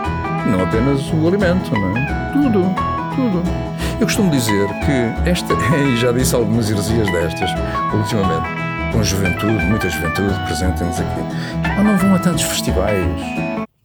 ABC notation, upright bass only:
X:1
M:4/4
L:1/8
Q:"Swing" 1/4=176
K:Emix
V:1 name="Upright bass" clef=bass
E,,, z B,,, D,, B,,, z G,,, z | E,,, z B,,, D,, B,,, z G,,, z | E,,, z B,,, D,, B,,, z B,,, z | A,,, z E,, F,, E,, z C,, z |
E,,, z B,,, D,, B,,, z G,,, z | E,,, z B,,, D,, B,,, z G,,, z | E,,, z B,,, D,, B,,, z G,,, z | B,,, z F,, A,, F,, z ^D,, z |
E,,, z B,,, D,, B,,, z G,,, z | [K:Alyd] A,,, z C,, z E,, z F,, A,, |]